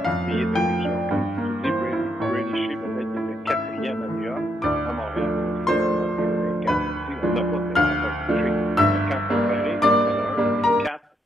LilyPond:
<<
  \new Staff \with { instrumentName = "Grand piano" } { \time 2/4 \key d \minor \tempo 4 = 56 f''8 g''4 c''8 | cis''4 <e'' e'''>4 | <d'' d'''>4 <c'' c'''>4 | <b' b''>4 <f'' f'''>4 |
<e'' e'''>4 <d'' d'''>8. <bes' bes''>16 | }
  \new Staff \with { instrumentName = "Grand piano" } { \time 2/4 \key d \minor f,16 a16 f16 d'16 g,16 bes16 e16 e'16 | a,16 e'16 a16 e'8 a16 e16 e'16 | d,8 <f a d'>8 <f a d'>8 <f a d'>8 | d,8 <f aes d'>8 d,8 <f a d'>8 |
<g,, g,>8 <g bes d'>8 <g bes d'>8 <g bes d'>8 | }
>>